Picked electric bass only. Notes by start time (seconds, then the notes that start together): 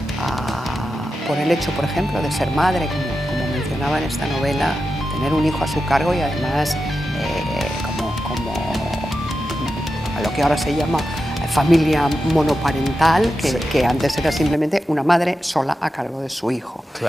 0.10 D1
0.28 D1
0.38 D1
0.66 D#1
0.76 D1
1.60 G1
1.77 G1
1.97 G1
2.16 G1
2.36 G1
2.53 G1
2.71 G1
3.10 G1
3.29 G1
3.47 F#1
3.65 G1
3.85 D#1
4.05 G1
4.23 G#1
4.41 G#1
4.60 G1
4.79 G1
4.98 G1
5.16 G1
5.35 G1
5.53 G1
5.73 G1
6.09 G1
6.28 G1
6.48 F#1
6.67 G1
6.86 G1
7.06 A#1
7.24 D#1
7.44 C2
7.61 D1
7.80 D1
7.99 D1
8.18 D1
8.37 D1
8.56 D1
8.75 D1
9.13 D1
9.31 D1
9.50 C2
9.69 D1
9.87 D1
10.06 F#1
10.25 C2
10.43 D#1
10.62 D#1
10.80 D#1
10.99 D#1
11.18 D#1
11.37 D#1
11.56 D#1
11.75 D#1
12.11 D#1
12.31 D#1
12.49 C2
12.68 D#1
12.87 D#1
13.05 G1
13.25 C2
13.43 D#1
13.62 D1
13.81 D1
13.90 D1
14.18 D#1
14.28 D1
14.37 D1
14.47 D1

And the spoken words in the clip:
por el hecho, por ejemplo, de ser madre, como, como, mencionaba en esta novela, de tener un hijo a su cargo y además eh, eh, como, como a lo que ahora se llama familia monoparental, que, antes era simplemente una madre sola a cargo de su hijo.